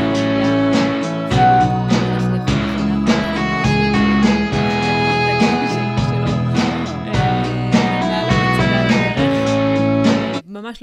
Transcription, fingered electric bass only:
Already playing: A1
1.31 B1
2.48 C#2
3.64 C#2
4.52 E2
5.97 E2
7.14 B1
8.30 B1
9.17 A1

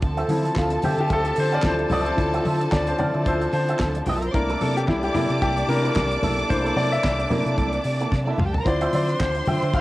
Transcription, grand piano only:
0.29 F3 C4 E4
0.56 F4
0.84 G4
1.00 G4
1.13 A4
1.40 C5
1.55 D5
1.64 F3 C4 E4 C5
1.93 D5
2.07 C5
2.17 F3 C4 E4
2.72 D5
2.88 C5
2.98 F3 C4 E4 D5
3.27 C5
3.53 C5
4.33 A3 A#3 D4 E4 A#4
4.61 A4
4.77 G4
4.88 E4
5.03 G4
5.14 E4
5.42 G4
5.68 A3 A#3 D4 E4 A#4
6.49 A3 A#3 D4 E4 C5
6.77 D5
6.92 E5
7.30 A3 A#3 D4 E4
8.65 F3 C4 E4 D5
8.95 D5
9.21 C5
9.47 G5
9.74 F5

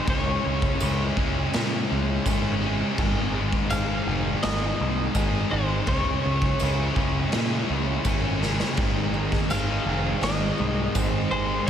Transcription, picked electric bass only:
0.07 C#2
0.46 C#2
0.82 C#2
1.17 C#2
1.56 A#2
1.91 C#2
2.26 G#1
2.98 G#1
3.72 G#1
4.07 F1
4.44 G#1
4.81 C2
5.16 G#1
5.53 G#1
5.88 C#2
6.26 C#2
6.62 C#2
6.96 C#2
7.35 A#2
7.70 C#2
8.06 G#1
8.78 G#1
9.51 G#1
9.86 F1
10.22 G#1
10.60 C2
10.96 G#1
11.32 G#1

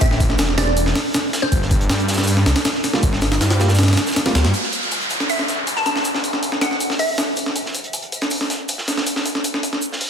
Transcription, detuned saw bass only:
0.01 A1
0.39 E1
1.52 G1
1.90 G2
2.46 C2
3.03 G1
3.41 G2
4.35 D2
4.45 G2

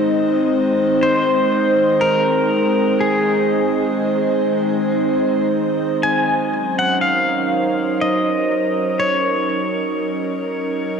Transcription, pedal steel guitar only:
1.03 C5
2.01 A#4
3.01 G#4
6.03 G#5
6.79 F#5
7.01 F5
8.02 D#5
9.00 C#5

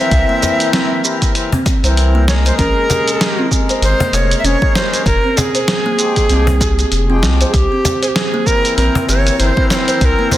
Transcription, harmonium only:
Already playing: E3 C4 A#4
1.03 E3 C4 A#4
1.33 E3 C4 A#4
1.83 E3 C4 A#4
2.26 G#3 A#4
3.49 G#3
3.53 A#4
4.43 G#3 C#4 A#4
4.61 G#3 C#4 A#4
5.97 F3 G#3 G4
6.28 F3 G#3 G4
7.08 F3 G#3 G4
8.45 E3 C4 A#4
9.38 E3 C4 A#4
9.55 E3 C4
9.59 A#4

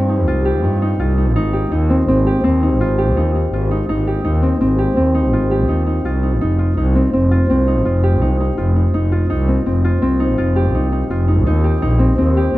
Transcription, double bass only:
Already playing: G2
0.27 C2
0.63 G2
0.99 C2
1.35 G#1
1.71 D#2
2.07 G#1
2.43 D#2
2.79 G#1
3.15 D#2
3.52 G#1
3.89 G#1
4.24 D#2
4.61 G#1
4.96 D#2
5.32 G#1
5.68 D#2
6.05 C2
6.41 F1
6.77 C2
7.14 F1
7.49 C2
7.85 F1
8.21 C2
8.57 F1
8.95 F1
9.31 C2
9.66 F1
10.01 C2
10.38 F1
10.74 C2
11.09 F1
11.46 D#2
11.82 A#1
12.18 D#2

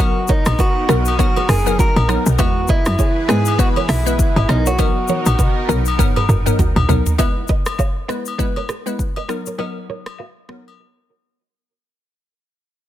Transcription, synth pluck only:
0.00 F#3 B3 D#4 A#4
0.89 F#3 B3 D#4 A#4
1.19 F#3 B3 D#4 A#4
1.66 F#3 B3 D#4 A#4
2.08 F#3 B3 D#4 A#4
2.38 G#3 B3 E4 B4
3.28 G#3 B3 E4 B4
3.58 G#3 B3 E4 B4
4.06 G#3 B3 E4 B4
4.49 F#3 B3 D#4 A#4
4.79 F#3 B3 D#4 A#4
5.68 F#3 B3 D#4 A#4
5.99 F#3 B3 D#4 A#4
6.46 F#3 B3 D#4 A#4
6.89 F#3 B3 D#4 A#4
7.18 G#3 B3 E4 B4
8.08 G#3 B3 E4 B4
8.38 G#3 B3 E4 B4
8.86 G#3 B3 E4 B4
9.28 F#3 B3 D#4 A#4
9.58 F#3 B3 D#4 A#4
10.49 F#3 B3 D#4 A#4

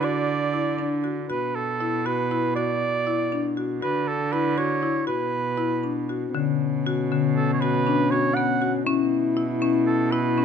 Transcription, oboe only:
0.04 D5
1.30 B4
1.56 A4
2.06 B4
2.56 D5
3.82 B4
4.08 A4
4.33 B4
4.58 C#5
5.07 B4
7.37 A4
7.54 C#5
7.61 B4
8.11 C#5
8.35 F#5
9.86 A4
10.12 B4

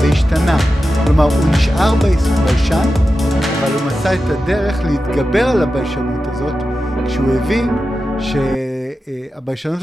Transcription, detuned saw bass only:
0.12 C#2
0.36 C#2
0.47 C#2
0.59 C#2
0.83 C#2
1.07 C#2
1.30 C#2
1.42 C#2
1.54 C#2
1.77 C#2
2.01 C#2
2.25 C#2
2.36 C#2
2.48 C#2
2.72 C#2
2.96 C#2
3.19 C#2
3.31 C#2
3.90 B1
7.68 F#1

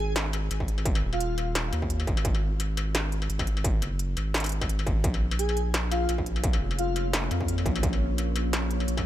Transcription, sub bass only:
Already playing: G#1
0.51 G#1
1.03 D#1
1.73 D#2
2.08 G#1
2.25 G#1
3.30 G#1
3.82 F#1
4.17 G#1
4.87 G#1
5.04 A#1
6.09 A#1
6.61 F1
7.31 F2
7.66 A#1
7.83 A#1
8.88 A#1

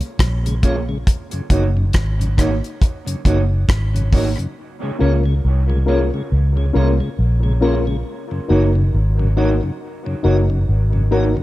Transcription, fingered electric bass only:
0.19 A#1
1.51 F#1
1.95 G#1
3.26 F#1
3.69 G#1
5.01 C#2
5.45 C2
6.32 C#2
6.75 C2
7.19 A#1
8.50 F#1
8.94 G#1
10.25 F#1
10.69 G#1

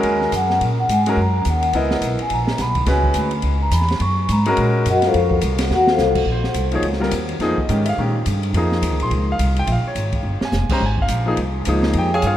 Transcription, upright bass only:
0.04 D#2
0.32 F#2
0.61 A#2
0.89 G#2
1.17 F#2
1.46 D#2
1.73 C#2
2.01 B1
2.19 muted upright bass stroke
2.31 A#1
2.59 B1
2.86 C#2
3.15 D2
3.43 C#2
3.71 E2
4.00 F#2
4.29 G#2
4.58 A#2
4.86 F#2
5.14 F2
5.42 C2
5.70 D#2
5.98 C2
6.25 A#1
6.54 C2
6.82 C#2
7.12 D#2
7.39 F2
7.57 muted upright bass stroke
7.69 G#2
7.98 A#2
8.26 G2
8.53 F2
8.82 D#2
8.91 C#2
9.01 A#1
9.11 C#2
9.39 C2
9.67 A#1
9.84 muted upright bass stroke
9.95 G#1
10.23 G1
10.41 muted upright bass stroke
10.52 F1
10.69 muted upright bass stroke
10.80 G#1
11.08 A#1
11.37 C2
11.67 C#2
11.94 F2
12.23 G2

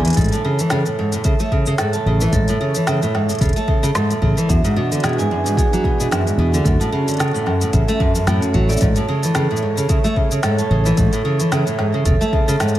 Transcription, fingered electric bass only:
Already playing: E2
0.17 A1
2.06 A1
2.32 A1
3.41 E1
4.22 A1
4.49 E2
6.37 E2
6.65 D2
7.73 A1
8.27 F#2
8.54 A1
8.81 A1
10.70 A1
10.98 A1
12.06 E1

